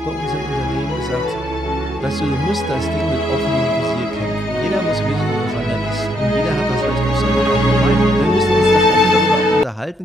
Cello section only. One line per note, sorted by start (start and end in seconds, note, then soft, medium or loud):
0.00 0.17 E4 soft
0.20 0.57 F#4 soft
0.58 0.93 E4 soft
0.93 1.29 F#4 soft
1.29 1.65 E4 soft
1.64 2.01 F#4 soft
2.00 2.36 G#4 soft
2.36 2.73 B4 soft
2.73 3.09 A4 soft
3.08 4.15 G#4 medium
4.16 4.50 G#4 medium
4.50 4.83 F#4 medium
4.84 5.17 G#4 medium
5.17 5.49 A4 medium
5.51 5.84 B4 medium
5.84 6.16 G#4 medium
6.17 6.49 G#4 medium
6.50 6.83 F#4 medium
6.83 8.24 G#4 medium
8.24 8.57 F#4 medium
8.58 9.63 A4 medium